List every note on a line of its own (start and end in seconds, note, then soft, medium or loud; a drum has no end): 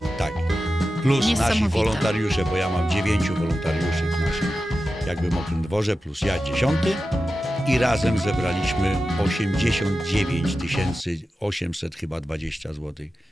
0.00 0.49 B4 loud
0.05 0.17 F#3 medium
0.05 0.17 B3 medium
0.05 0.16 D#4 medium
0.05 0.16 A#4 medium
0.05 kick medium
0.05 closed hi-hat soft
0.20 0.36 E3 medium
0.20 muted fingered electric bass stroke soft
0.20 muted overdriven electric guitar stroke soft
0.20 kick medium
0.20 closed hi-hat medium
0.20 muted conga soft
0.35 0.48 E2 medium
0.35 muted overdriven electric guitar stroke soft
0.49 0.65 F#3 medium
0.49 0.64 G#3 medium
0.49 0.64 D#4 medium
0.49 1.16 G#4 loud
0.49 kick medium
0.49 closed hi-hat medium
0.49 high conga medium
0.53 0.65 B3 medium
0.53 0.66 D#4 medium
0.53 0.66 G#4 loud
0.65 0.79 E2 loud
0.65 0.72 G#3 soft
0.65 0.72 D#4 soft
0.65 muted overdriven electric guitar stroke soft
0.65 closed hi-hat medium
0.80 0.95 G#3 medium
0.80 0.96 D#4 medium
0.80 muted overdriven electric guitar stroke soft
0.80 snare loud
0.80 closed hi-hat medium
0.80 muted conga soft
0.80 high conga medium
0.95 1.11 E3 medium
0.95 1.09 E3 loud
0.95 muted overdriven electric guitar stroke soft
0.95 closed hi-hat soft
1.08 1.25 G#3 medium
1.08 1.26 D#4 medium
1.08 closed hi-hat medium
1.08 low conga medium
1.21 1.49 F#4 medium
1.25 1.40 D#2 medium
1.25 1.40 F#3 medium
1.25 1.41 B3 medium
1.25 1.42 D#4 medium
1.25 1.42 G#4 medium
1.25 closed hi-hat soft
1.39 1.79 E2 loud
1.39 1.55 F#3 medium
1.39 1.55 B3 medium
1.39 1.55 D#4 medium
1.39 1.56 G#4 medium
1.39 kick loud
1.39 closed hi-hat medium
1.39 muted conga soft
1.39 low conga medium
1.56 muted overdriven electric guitar stroke soft
1.56 closed hi-hat soft
1.71 muted overdriven electric guitar stroke soft
1.71 closed hi-hat medium
1.85 1.98 F#3 soft
1.85 1.97 B3 soft
1.85 1.97 D#4 medium
1.85 1.97 A#4 medium
1.85 kick medium
1.85 closed hi-hat soft
1.85 high conga medium
2.01 2.15 F#3 medium
2.01 2.15 B3 medium
2.01 2.15 D#4 medium
2.01 2.34 G#4 loud
2.01 2.15 G#4 medium
2.01 snare loud
2.01 closed hi-hat loud
2.15 muted fingered electric bass stroke soft
2.30 2.44 D#2 medium
2.30 2.92 F#4 loud
2.30 muted overdriven electric guitar stroke soft
2.30 kick medium
2.30 open hi-hat medium
2.30 muted conga soft
2.30 high conga medium
2.30 low conga medium
2.46 2.58 F#3 medium
2.46 2.58 B3 medium
2.46 2.57 D#4 medium
2.46 2.57 A#4 medium
2.46 kick medium
2.46 closed hi-hat medium
2.61 2.81 F#3 medium
2.61 2.76 B3 medium
2.61 2.76 D#4 loud
2.61 2.75 G#4 loud
2.61 muted fingered electric bass stroke soft
2.61 closed hi-hat medium
2.61 muted conga soft
2.76 2.89 E2 medium
2.76 muted overdriven electric guitar stroke medium
2.76 closed hi-hat soft
2.90 3.02 F#3 medium
2.90 3.02 B3 medium
2.90 3.02 D#4 medium
2.90 3.06 E4 loud
2.90 3.02 G#4 medium
2.90 closed hi-hat medium
2.90 high conga medium
3.06 3.19 E2 loud
3.06 3.53 D#4 loud
3.06 muted overdriven electric guitar stroke soft
3.06 closed hi-hat medium
3.20 muted overdriven electric guitar stroke soft
3.20 snare loud
3.20 closed hi-hat medium
3.20 high conga medium
3.36 3.50 E3 medium
3.36 muted overdriven electric guitar stroke medium
3.36 closed hi-hat soft
3.49 5.62 G#4 loud
3.49 kick medium
3.49 closed hi-hat medium
3.49 muted conga soft
3.49 low conga medium
3.65 3.81 D#2 medium
3.65 3.81 F#3 medium
3.65 3.81 B3 medium
3.65 3.80 D#4 medium
3.65 3.80 A#4 medium
3.65 snare soft
3.65 closed hi-hat soft
3.80 4.20 E2 loud
3.80 3.95 F#3 medium
3.80 3.96 B3 medium
3.80 3.96 D#4 medium
3.80 3.96 G#4 medium
3.80 closed hi-hat medium
3.80 muted conga soft
3.80 low conga medium
3.96 muted overdriven electric guitar stroke soft
3.96 closed hi-hat soft
4.11 muted overdriven electric guitar stroke soft
4.11 closed hi-hat medium
4.11 muted conga soft
4.26 4.39 F#3 soft
4.26 4.39 B3 soft
4.26 4.38 D#4 medium
4.26 4.38 G#4 medium
4.26 kick loud
4.26 closed hi-hat soft
4.26 high conga medium
4.41 4.62 F#3 medium
4.41 4.62 B3 medium
4.41 4.62 D#4 medium
4.41 4.63 G#4 medium
4.41 snare loud
4.41 closed hi-hat loud
4.56 muted fingered electric bass stroke soft
4.56 closed hi-hat soft
4.70 4.84 D#2 medium
4.70 muted overdriven electric guitar stroke soft
4.70 kick medium
4.70 open hi-hat medium
4.70 muted conga soft
4.70 high conga medium
4.70 low conga medium
4.86 4.98 F#3 medium
4.86 4.98 B3 medium
4.86 4.98 D#4 medium
4.86 4.98 A#4 medium
4.86 kick medium
4.86 closed hi-hat medium
5.01 muted fingered electric bass stroke soft
5.01 muted overdriven electric guitar stroke soft
5.01 kick medium
5.01 closed hi-hat medium
5.01 muted conga soft
5.16 5.30 E2 medium
5.16 muted overdriven electric guitar stroke soft
5.16 closed hi-hat soft
5.31 5.46 F#3 medium
5.31 5.46 B3 medium
5.31 5.46 D#4 loud
5.31 5.47 G#4 medium
5.31 kick loud
5.31 closed hi-hat medium
5.31 muted conga soft
5.31 high conga medium
5.47 5.60 E2 medium
5.47 muted overdriven electric guitar stroke soft
5.47 closed hi-hat medium
6.21 6.61 C#2 loud
6.21 6.37 C#3 medium
6.21 6.36 G#3 medium
6.21 6.36 B3 loud
6.21 7.04 C#4 medium
6.21 6.37 E4 medium
6.21 6.37 G#4 medium
6.21 kick loud
6.21 crash medium
6.21 muted conga soft
6.37 muted overdriven electric guitar stroke medium
6.37 closed hi-hat medium
6.52 6.68 E3 medium
6.52 6.67 B3 medium
6.52 6.66 C#4 medium
6.52 muted overdriven electric guitar stroke soft
6.52 closed hi-hat medium
6.52 muted conga soft
6.67 6.81 E2 medium
6.67 6.80 G#3 medium
6.67 6.74 B3 soft
6.67 6.79 B3 medium
6.67 6.74 C#4 soft
6.67 6.79 E4 medium
6.67 6.79 A#4 medium
6.67 closed hi-hat medium
6.67 high conga medium
6.81 7.03 G#3 medium
6.81 7.04 B3 medium
6.81 7.04 E4 medium
6.81 7.04 G#4 medium
6.81 snare loud
6.81 muted conga soft
6.97 muted fingered electric bass stroke medium
6.97 closed hi-hat medium
7.03 8.25 E4 loud
7.12 7.26 E2 medium
7.12 7.28 E3 medium
7.12 7.28 B3 medium
7.12 7.28 C#4 loud
7.12 muted overdriven electric guitar stroke soft
7.12 kick loud
7.12 closed hi-hat medium
7.12 high conga medium
7.12 low conga medium
7.27 7.40 G#3 medium
7.27 7.40 B3 medium
7.27 7.39 E4 medium
7.27 7.39 A#4 medium
7.27 closed hi-hat medium
7.43 7.58 C#3 medium
7.43 7.57 G#3 medium
7.43 7.57 B3 medium
7.43 7.58 E4 medium
7.43 7.58 G#4 medium
7.43 muted fingered electric bass stroke soft
7.43 closed hi-hat medium
7.58 7.71 C#3 medium
7.58 muted overdriven electric guitar stroke medium
7.58 closed hi-hat soft
7.72 7.88 E3 medium
7.72 7.84 G#3 medium
7.72 7.86 B3 medium
7.72 7.84 B3 medium
7.72 7.86 C#4 medium
7.72 7.85 E4 medium
7.72 7.85 G#4 medium
7.72 kick medium
7.72 closed hi-hat medium
7.72 muted conga soft
7.72 high conga medium
7.87 8.01 C#2 loud
7.87 7.94 B3 soft
7.87 7.94 C#4 soft
7.87 muted overdriven electric guitar stroke soft
7.87 closed hi-hat medium
8.02 8.16 E2 medium
8.02 8.18 B3 medium
8.02 8.18 C#4 medium
8.02 muted overdriven electric guitar stroke soft
8.02 snare medium
8.02 muted conga soft
8.02 high conga medium
8.18 8.33 C#3 medium
8.18 muted overdriven electric guitar stroke soft
8.18 closed hi-hat medium
8.24 9.25 F#4 loud
8.32 8.46 B1 medium
8.32 8.48 B3 medium
8.32 8.48 C#4 medium
8.32 kick medium
8.32 open hi-hat medium
8.32 low conga medium
8.48 8.63 G#3 medium
8.48 8.64 B3 medium
8.48 8.64 E4 medium
8.48 8.65 A#4 medium
8.48 closed hi-hat soft
8.63 9.02 C#2 loud
8.63 8.78 C#3 medium
8.63 8.84 G#3 medium
8.63 8.80 B3 medium
8.63 8.80 E4 medium
8.63 8.79 G#4 loud
8.63 kick loud
8.63 closed hi-hat medium
8.63 muted conga soft
8.79 muted overdriven electric guitar stroke soft
8.79 closed hi-hat medium
8.92 9.08 E3 medium
8.92 9.07 B3 medium
8.92 9.07 C#4 medium
8.92 muted overdriven electric guitar stroke soft
8.92 kick loud
8.92 closed hi-hat medium
8.92 muted conga soft
9.08 9.21 E2 medium
9.08 9.20 G#3 medium
9.08 9.14 B3 soft
9.08 9.20 B3 medium
9.08 9.14 C#4 soft
9.08 9.19 E4 medium
9.08 9.19 G#4 medium
9.08 closed hi-hat medium
9.08 high conga medium
9.23 9.38 G#3 medium
9.23 9.38 B3 medium
9.23 9.38 E4 medium
9.23 10.74 G#4 loud
9.23 9.39 G#4 medium
9.23 snare loud
9.23 muted conga soft
9.39 muted fingered electric bass stroke soft
9.39 closed hi-hat soft
9.53 9.67 E2 medium
9.53 9.68 E3 medium
9.53 9.68 B3 medium
9.53 9.69 C#4 loud
9.53 muted overdriven electric guitar stroke soft
9.53 kick loud
9.53 closed hi-hat medium
9.53 muted conga soft
9.53 high conga medium
9.53 low conga medium
9.69 9.81 G#3 soft
9.69 9.80 B3 medium
9.69 9.80 E4 medium
9.69 9.80 A#4 medium
9.69 kick medium
9.69 closed hi-hat medium
9.83 9.98 C#3 medium
9.83 muted overdriven electric guitar stroke medium
9.83 closed hi-hat medium
9.83 muted conga soft
10.00 muted overdriven electric guitar stroke soft
10.00 closed hi-hat medium
10.12 10.28 E3 medium
10.12 10.28 G#3 medium
10.12 10.27 B3 medium
10.12 10.28 B3 medium
10.12 10.27 C#4 medium
10.12 10.28 E4 medium
10.12 muted fingered electric bass stroke soft
10.12 kick medium
10.12 closed hi-hat medium
10.12 muted conga soft
10.12 high conga medium
10.17 10.29 G#4 medium
10.28 10.42 C#3 medium
10.28 10.34 B3 soft
10.28 10.35 C#4 soft
10.28 muted overdriven electric guitar stroke soft
10.28 closed hi-hat medium
10.43 10.57 C#2 loud
10.43 10.58 B3 medium
10.43 10.59 C#4 medium
10.43 muted overdriven electric guitar stroke medium
10.43 snare loud
10.43 muted conga soft
10.43 high conga medium
10.59 10.74 C#3 medium
10.59 muted overdriven electric guitar stroke soft
10.59 closed hi-hat medium
10.71 10.87 B1 medium
10.71 10.88 G#3 loud
10.71 10.89 B3 medium
10.71 10.88 B3 loud
10.71 10.89 C#4 medium
10.71 open hi-hat medium
10.71 low conga medium
10.76 10.88 E4 medium
10.76 10.88 G#4 medium
10.89 muted overdriven electric guitar stroke soft
10.89 snare soft
10.89 closed hi-hat soft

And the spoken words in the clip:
Tak. Plus nasi wolontariusze, bo ja mam dziewięciu wolontariuszy w naszym jakby mokrym dworze, plus ja dziesiąty. I razem zebraliśmy 89 800 chyba 20 złotych.